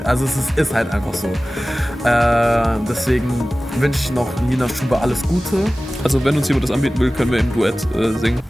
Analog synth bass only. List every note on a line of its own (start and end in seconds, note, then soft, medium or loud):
0.16 0.24 C#2 medium
0.27 0.35 C#2 loud
0.38 0.45 C#2 medium
0.60 0.67 F2 medium
0.70 0.78 F2 loud
0.81 0.89 F2 medium
1.03 1.10 F2 medium
1.14 1.21 F2 loud
1.24 1.32 F2 medium
1.46 1.53 C#2 medium
1.57 1.64 C#2 loud
1.67 1.75 C#2 medium
1.89 1.97 C#2 medium
2.00 2.07 C#2 loud
2.11 2.18 C#2 medium
2.32 2.40 C#2 medium
2.43 2.50 G#1 loud
2.54 2.61 G#1 medium
2.75 2.83 F2 medium
2.86 2.94 F2 loud
2.97 3.04 F2 medium
3.19 3.26 C#2 medium
3.29 3.37 C#2 loud
3.40 3.48 C#2 medium
3.62 3.69 C#2 medium
3.72 3.80 C#2 loud
3.83 3.91 C#2 medium
4.05 4.12 F2 medium
4.16 4.23 F2 medium
4.26 4.34 F2 medium
4.48 4.55 F2 medium
4.59 4.66 C#2 loud
4.70 4.77 C#2 medium
4.91 4.99 G#1 medium
5.02 5.09 G#1 loud
5.13 5.20 G#1 medium
5.34 5.42 D#2 medium
5.45 5.53 D#2 loud
5.56 5.63 D#2 medium
5.78 5.85 D#2 medium
5.88 5.96 D#1 loud
5.99 6.07 C#2 medium
6.21 6.28 F#2 medium
6.31 6.39 F#2 loud
6.42 6.50 F#2 medium
6.64 6.71 D#2 medium
6.75 6.82 D#2 loud
6.85 6.93 D#2 medium
7.07 7.14 D#2 medium
7.18 7.25 D#2 loud
7.29 7.36 D#2 medium
7.50 7.58 G#2 medium
7.61 7.68 G#2 loud
7.72 7.79 G#2 medium
7.93 8.01 F#2 medium
8.04 8.12 D#2 loud
8.15 8.22 D#2 medium
8.37 8.40 C#2 medium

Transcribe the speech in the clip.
Ja. Also es ist, ist halt einfach so. Äh, deswegen wünsche ich noch Nina Schuber alles Gute. Also wenn uns jemand das anbieten will, können wir im Duett äh, singen.